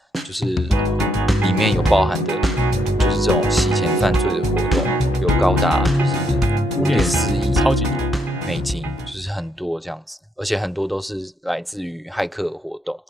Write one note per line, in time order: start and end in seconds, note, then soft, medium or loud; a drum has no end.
0.15 snare medium
0.42 mid tom medium
0.57 floor tom medium
0.70 1.03 G#1 loud
0.70 9.80 D#3 medium
0.70 0.91 F#3 medium
0.70 2.96 G#3 medium
0.70 5.25 G#3 medium
0.70 0.85 B3 medium
0.70 9.80 B3 medium
0.70 2.96 D#4 medium
0.70 0.85 D#4 medium
0.70 5.25 F#4 medium
0.70 2.96 F#4 medium
0.70 0.84 G#4 medium
0.70 2.97 B4 medium
0.70 kick loud
0.70 closed hi-hat medium
0.85 closed hi-hat soft
0.99 1.14 F#3 medium
0.99 1.13 B3 medium
0.99 1.13 D#4 medium
0.99 1.12 G#4 medium
0.99 closed hi-hat medium
0.99 muted conga soft
0.99 high conga medium
1.13 1.25 G#1 medium
1.13 1.26 F#3 medium
1.13 1.27 B3 medium
1.13 1.27 D#4 medium
1.13 1.27 G#4 medium
1.13 closed hi-hat soft
1.29 1.50 G#2 medium
1.29 kick loud
1.29 snare loud
1.29 clap medium
1.42 1.55 F#3 medium
1.42 1.56 B3 medium
1.42 1.56 D#4 medium
1.42 1.57 G#4 medium
1.42 closed hi-hat soft
1.42 high conga medium
1.56 1.72 F#3 soft
1.56 1.71 B3 medium
1.56 1.70 D#4 medium
1.56 1.70 G#4 medium
1.56 open hi-hat medium
1.56 muted conga soft
1.56 high conga medium
1.71 1.82 G#1 medium
1.71 muted clean electric guitar stroke medium
1.71 closed hi-hat soft
1.71 low conga medium
1.85 2.06 D#2 medium
1.85 2.05 F#3 medium
1.85 2.00 B3 medium
1.85 2.00 D#4 medium
1.85 1.99 G#4 medium
1.85 kick loud
1.85 closed hi-hat medium
1.85 muted conga soft
2.00 muted clean electric guitar stroke soft
2.15 muted clean electric guitar stroke soft
2.15 closed hi-hat medium
2.15 muted conga soft
2.15 high conga medium
2.29 2.41 F#3 soft
2.29 2.42 B3 medium
2.29 2.42 D#4 medium
2.29 2.43 G#4 medium
2.29 closed hi-hat soft
2.43 muted clean electric guitar stroke soft
2.43 kick loud
2.43 snare loud
2.43 clap medium
2.43 muted conga soft
2.43 high conga medium
2.57 2.68 B1 medium
2.57 2.70 F#3 medium
2.57 2.71 B3 medium
2.57 2.71 D#4 medium
2.57 2.71 G#4 medium
2.57 closed hi-hat soft
2.57 low conga medium
2.71 2.82 F#1 medium
2.71 muted clean electric guitar stroke soft
2.71 closed hi-hat medium
2.71 muted conga soft
2.71 low conga medium
2.86 2.96 G1 medium
2.86 muted clean electric guitar stroke soft
2.86 closed hi-hat medium
2.99 3.31 G#1 loud
2.99 3.19 F#3 medium
2.99 5.24 G#3 medium
2.99 3.15 B3 medium
2.99 5.24 D#4 medium
2.99 3.14 D#4 medium
2.99 5.25 F#4 medium
2.99 3.13 G#4 medium
2.99 5.26 B4 medium
2.99 kick loud
2.99 closed hi-hat medium
2.99 muted conga soft
3.15 closed hi-hat soft
3.29 3.43 F#3 medium
3.29 3.43 B3 medium
3.29 3.42 D#4 medium
3.29 3.42 G#4 medium
3.29 closed hi-hat medium
3.29 high conga medium
3.43 3.54 G#1 medium
3.43 3.56 F#3 medium
3.43 3.57 B3 medium
3.43 3.57 D#4 medium
3.43 3.57 G#4 medium
3.43 closed hi-hat soft
3.57 3.78 G#2 medium
3.57 kick loud
3.57 snare loud
3.57 clap loud
3.57 muted conga soft
3.71 3.85 F#3 medium
3.71 3.85 B3 medium
3.71 3.86 D#4 medium
3.71 3.86 G#4 medium
3.71 high conga medium
3.86 4.01 F#3 medium
3.86 4.00 B3 medium
3.86 3.99 D#4 medium
3.86 3.99 G#4 medium
3.86 open hi-hat medium
3.86 muted conga soft
3.86 high conga medium
4.00 4.11 G#1 medium
4.00 muted clean electric guitar stroke soft
4.00 closed hi-hat soft
4.00 low conga medium
4.14 4.33 F#3 medium
4.14 4.28 B3 medium
4.14 4.28 D#4 medium
4.14 4.27 G#4 medium
4.14 kick loud
4.14 closed hi-hat medium
4.28 muted clean electric guitar stroke medium
4.28 closed hi-hat soft
4.43 4.64 G#1 medium
4.43 muted clean electric guitar stroke soft
4.43 closed hi-hat medium
4.43 high conga medium
4.57 4.70 F#3 soft
4.57 4.71 B3 soft
4.57 4.71 D#4 medium
4.57 4.71 G#4 medium
4.57 closed hi-hat soft
4.71 muted clean electric guitar stroke soft
4.71 kick loud
4.71 snare loud
4.71 clap medium
4.71 muted conga soft
4.71 high conga medium
4.85 4.99 F#3 medium
4.85 4.99 B3 medium
4.85 5.00 D#4 medium
4.85 5.00 G#4 medium
4.85 low conga medium
5.00 5.21 C2 medium
5.00 muted clean electric guitar stroke soft
5.00 closed hi-hat medium
5.00 low conga medium
5.14 muted clean electric guitar stroke soft
5.14 closed hi-hat medium
5.28 5.60 C#2 loud
5.28 7.52 C#3 medium
5.28 5.47 F3 medium
5.28 7.52 B3 medium
5.28 5.42 B3 medium
5.28 9.79 C#4 medium
5.28 5.42 D#4 medium
5.28 7.53 D#4 medium
5.28 5.36 E4 medium
5.28 9.79 F4 medium
5.28 5.41 G#4 medium
5.28 kick medium
5.28 closed hi-hat medium
5.37 7.56 F4 medium
5.43 muted clean electric guitar stroke soft
5.43 closed hi-hat soft
5.56 5.71 F3 medium
5.56 5.71 B3 medium
5.56 5.70 D#4 medium
5.56 5.70 G#4 medium
5.56 closed hi-hat medium
5.56 high conga medium
5.71 5.82 C#2 medium
5.71 5.84 F3 medium
5.71 5.84 B3 medium
5.71 5.85 D#4 medium
5.71 5.85 G#4 medium
5.71 closed hi-hat soft
5.85 6.06 C#3 medium
5.85 muted clean electric guitar stroke soft
5.85 kick loud
5.85 snare loud
5.85 clap loud
5.85 muted conga soft
6.00 6.12 F3 medium
6.00 6.13 B3 medium
6.00 6.14 D#4 medium
6.00 6.14 G#4 medium
6.00 high conga medium
6.13 6.29 F3 medium
6.13 6.28 B3 medium
6.13 6.27 D#4 medium
6.13 6.26 G#4 medium
6.13 open hi-hat medium
6.13 muted conga soft
6.13 high conga medium
6.28 6.39 C#2 medium
6.28 muted clean electric guitar stroke soft
6.28 closed hi-hat soft
6.28 low conga medium
6.42 6.63 G#2 medium
6.42 6.61 F3 medium
6.42 6.57 B3 medium
6.42 6.56 D#4 medium
6.42 6.56 G#4 loud
6.42 kick loud
6.42 closed hi-hat medium
6.57 muted clean electric guitar stroke soft
6.57 closed hi-hat soft
6.71 muted clean electric guitar stroke soft
6.71 closed hi-hat medium
6.71 high conga medium
6.85 6.98 F3 soft
6.85 6.99 B3 medium
6.85 6.99 D#4 medium
6.85 6.99 G#4 medium
6.85 closed hi-hat soft
6.99 muted clean electric guitar stroke soft
6.99 kick loud
6.99 snare loud
6.99 clap medium
6.99 muted conga soft
6.99 high conga medium
7.13 7.24 D#2 loud
7.13 7.27 F3 medium
7.13 7.27 B3 medium
7.13 7.28 D#4 medium
7.13 7.28 G#4 medium
7.13 closed hi-hat soft
7.13 low conga medium
7.28 7.38 B1 medium
7.28 muted clean electric guitar stroke soft
7.28 closed hi-hat medium
7.28 muted conga soft
7.28 low conga medium
7.42 7.52 C2 medium
7.42 muted clean electric guitar stroke soft
7.42 closed hi-hat medium
7.55 7.87 C#2 loud
7.55 9.50 C#3 medium
7.55 7.75 F3 medium
7.55 9.51 B3 medium
7.55 7.70 B3 medium
7.55 9.51 D#4 medium
7.55 7.70 D#4 medium
7.55 9.52 F4 medium
7.55 7.69 G#4 loud
7.55 kick loud
7.55 closed hi-hat medium
7.55 muted conga soft
7.70 muted clean electric guitar stroke soft
7.70 closed hi-hat soft
7.84 7.99 F3 medium
7.84 7.98 B3 medium
7.84 7.98 D#4 medium
7.84 7.97 G#4 medium
7.84 closed hi-hat medium
7.84 muted conga soft
7.84 high conga medium
7.99 8.09 C#2 medium
7.99 8.12 F3 medium
7.99 8.12 B3 medium
7.99 8.13 D#4 medium
7.99 8.13 G#4 medium
7.99 closed hi-hat soft
8.13 8.34 C#3 medium
8.13 muted clean electric guitar stroke soft
8.13 kick loud
8.13 snare loud
8.13 clap loud
8.27 8.40 F3 medium
8.27 8.40 B3 medium
8.27 8.41 D#4 medium
8.27 8.41 G#4 medium
8.27 high conga medium
8.41 8.56 F3 medium
8.41 8.56 B3 medium
8.41 8.55 D#4 medium
8.41 8.54 G#4 medium
8.41 open hi-hat medium
8.41 muted conga soft
8.41 high conga medium
8.55 8.66 C#2 medium
8.55 muted clean electric guitar stroke medium
8.55 closed hi-hat soft
8.55 low conga medium
8.70 muted clean electric guitar stroke soft
8.70 kick loud
8.70 closed hi-hat medium
8.84 8.94 C#2 medium
8.84 8.96 F3 medium
8.84 8.97 B3 medium
8.84 8.98 D#4 medium
8.84 8.98 G#4 medium
8.97 9.09 B1 medium
8.97 9.13 F3 medium
8.97 9.12 B3 medium
8.97 9.12 D#4 medium
8.97 9.11 G#4 medium
8.97 closed hi-hat medium
8.97 high conga medium
9.13 9.23 B1 medium
9.13 closed hi-hat soft
9.26 9.37 G#1 medium
9.26 muted clean electric guitar stroke soft
9.26 kick loud
9.26 snare loud
9.26 clap medium
9.26 high conga medium
9.39 9.53 F3 medium
9.39 9.53 B3 medium
9.39 9.54 D#4 medium
9.39 9.54 G#4 medium
9.39 low conga medium
9.55 9.69 B1 medium
9.55 9.83 C#3 medium
9.55 9.84 B3 medium
9.55 9.84 D#4 soft
9.55 9.84 F4 medium
9.55 kick medium
9.55 open hi-hat medium
9.55 muted conga soft
9.55 low conga medium
9.69 9.79 C2 medium
9.69 muted clean electric guitar stroke soft
9.69 closed hi-hat medium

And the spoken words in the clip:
就是呃里面有包含的，就是这种洗钱犯罪的活动，有高达就是五点四亿超级多，美金，就是很多这样子，而且很多都是来自于骇客的活动。